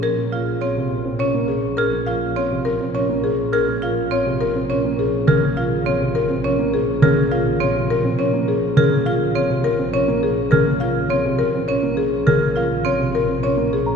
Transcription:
<<
  \new Staff \with { instrumentName = "Celesta" } { \time 3/4 \key bes \minor \tempo 4 = 103 r2. | f'''16 r2 r8. | f'''16 r2 r8. | f'''16 r2 r8. |
f'''16 r2 r8. | f'''16 r2 r8. | f'''16 r2 r8. | f'''16 r2 r8 bes''16 | }
  \new Staff \with { instrumentName = "Marimba" } { \time 3/4 \key bes \minor bes'16 r16 f''16 r16 des''16 r8. des''16 r16 aes'16 r16 | bes'16 r16 f''16 r16 des''16 r16 bes'16 r16 des''16 r16 aes'16 r16 | bes'16 r16 f''16 r16 des''16 r16 bes'16 r16 des''16 r16 aes'16 r16 | bes'16 r16 f''16 r16 des''16 r16 bes'16 r16 des''16 r16 aes'16 r16 |
bes'16 r16 f''16 r16 des''16 r16 bes'16 r16 des''16 r16 aes'16 r16 | bes'16 r16 f''16 r16 des''16 r16 bes'16 r16 des''16 r16 aes'16 r16 | bes'16 r16 f''16 r16 des''16 r16 bes'16 r16 des''16 r16 aes'16 r16 | bes'16 r16 f''16 r16 des''16 r16 bes'16 r16 des''16 r16 aes'16 r16 | }
  \new Staff \with { instrumentName = "Marimba" } { \time 3/4 \key bes \minor aes'16 r16 f'16 r16 c'16 r8. des'16 r8. | aes'16 r16 f'16 r16 c'16 r8. des'16 r8. | aes'16 r16 f'16 r16 c'16 r8. des'16 r8. | aes'16 r16 f'16 r16 c'16 r8. des'16 r8. |
aes'16 r16 f'16 r16 c'16 r8. des'16 r8. | aes'16 r16 f'16 r16 c'16 r8. des'16 r8. | aes'16 r16 f'16 r16 c'16 r8. des'16 r8. | aes'16 r16 f'16 r16 c'16 r8. des'16 r8. | }
  \new Staff \with { instrumentName = "Grand piano" } { \time 3/4 \key bes \minor r16 bes16 r8. c16 r16 c'16 r16 bes16 r8 | r16 bes16 r8. c16 r16 c'16 r16 bes16 r8 | r16 bes16 r8. c16 r16 c'16 r16 bes16 r8 | des16 bes16 r8. c16 r16 c'16 r16 bes16 r8 |
des16 bes16 r8. c16 r16 c'16 r16 bes16 r8 | des16 bes16 r8. c16 r16 c'16 r16 bes16 r8 | des16 bes16 r8. c16 r16 c'16 r16 bes16 r8 | des16 bes16 r8. c16 r16 c'16 r16 bes16 r8 | }
  \new Staff \with { instrumentName = "Double bass section" } { \clef bass \time 3/4 \key bes \minor bes,,2.~ | bes,,2.~ | bes,,2.~ | bes,,2.~ |
bes,,2.~ | bes,,2.~ | bes,,2.~ | bes,,2. | }
>>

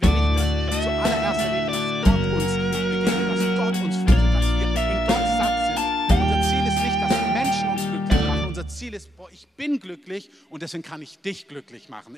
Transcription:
<<
  \new Staff \with { instrumentName = "Lead electric guitar" } { \time 6/8 \key fis \phrygian \tempo 4. = 60 d''4 e''4. d''8 | ais'2~ ais'8 r8 | d''4 e''8 f''4 a''8 | g''2~ g''8 r8 |
d''8 r2 r8 | }
  \new Staff \with { instrumentName = "Clean electric guitar" } { \time 6/8 \key fis \phrygian <d, a, d a fis'>8 <d a fis'>8 <a, d a fis'>8 <d a fis'>8 <a, d a fis'>8 <d a fis'>8 | <fis, cis fis ais cis' fis'>8 <fis ais cis' fis'>8 <fis ais cis' fis'>8 <fis ais cis' fis'>8 <fis ais cis' fis'>8 <fis ais cis' fis'>8 | <bes, f bes d' f' bes'>8 <bes d' f' bes'>8 <bes d' f' bes'>8 <bes d' f' bes'>8 <bes d' f' bes'>8 <bes d' f' bes'>8 | <ees, bes, ees g g'>8 <ees g g'>8 <bes, ees g g'>8 <ees g g'>8 <bes, ees g g'>8 <ees g g'>8 |
<d, a, d a fis'>8 r2 r8 | }
  \new Staff \with { instrumentName = "Double bass" } { \clef bass \time 6/8 \key fis \phrygian d,2. | fis,,2. | bes,,2. | ees,2. |
d,8 r2 r8 | }
  \new DrumStaff \with { instrumentName = "Drums" } \drummode { \time 6/8 <hh bd>8 hh8 hh8 <hh sn>8 hh8 hh8 | <hh bd>8 hh8 hh8 <hh sn>8 hh8 hh8 | <hh bd>8 hh8 hh8 <hh sn>8 hh8 hh8 | <hh bd>8 hh8 hh8 <hh sn>8 hh8 hh8 |
<cymc bd tomfh>4. r4. | }
>>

